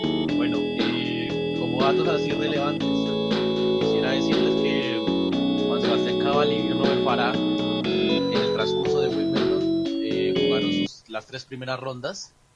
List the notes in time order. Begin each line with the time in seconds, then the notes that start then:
Already playing: F#3 E4 G#4 A4
0.04 D#2 E4, kick, closed hi-hat
0.28 E1 E3 D4 G#4, kick, closed hi-hat
0.54 G#4, closed hi-hat
0.79 E4, snare, closed hi-hat
1.04 E4, closed hi-hat
1.29 E1 G#4, kick, closed hi-hat
1.54 E4, closed hi-hat
1.79 F#4, snare, closed hi-hat
2.05 E1 G#4, kick, snare, closed hi-hat
2.30 E1 E4, kick, closed hi-hat
2.55 G#1 E4, kick, snare, closed hi-hat
2.80 A1 A3 C#4 G#4 B4 C#5, kick, closed hi-hat
3.06 G#4, closed hi-hat
3.31 F#4, snare, closed hi-hat
3.56 F#4, snare, closed hi-hat
3.81 A1 A4, kick, closed hi-hat
4.06 E4, closed hi-hat
4.31 F#4, snare, closed hi-hat
4.57 G#4, closed hi-hat
4.82 E4, closed hi-hat
5.07 F#2 E4, kick, closed hi-hat
5.31 B1 B2 A3 C#4 D#4 G#4 C#5, kick, closed hi-hat
5.57 G#4, closed hi-hat
5.82 F#4, snare, closed hi-hat
6.08 F#4, closed hi-hat
6.33 B1 A4, kick, closed hi-hat
6.58 E4, closed hi-hat
6.83 F#4, snare, closed hi-hat
7.09 B1 G#4, kick, closed hi-hat
7.34 B1 D#4, kick, closed hi-hat
7.59 B1 D#4, kick, closed hi-hat
7.84 F#1 G#3 A3 E4 F#4, kick, crash
8.09 C#4 B4, closed hi-hat
8.35 G#4, snare, closed hi-hat
8.59 F#4 A4, closed hi-hat
8.84 F#1 F#4 A4, kick, closed hi-hat
9.09 E4, snare, closed hi-hat
9.35 F#4, snare, closed hi-hat
9.60 E4, closed hi-hat
9.85 C#4 E4, closed hi-hat
10.11 F#1 F#4, kick, closed hi-hat
10.35 E1 F#3 G#3 D4 G#4, kick, closed hi-hat
10.61 D4, closed hi-hat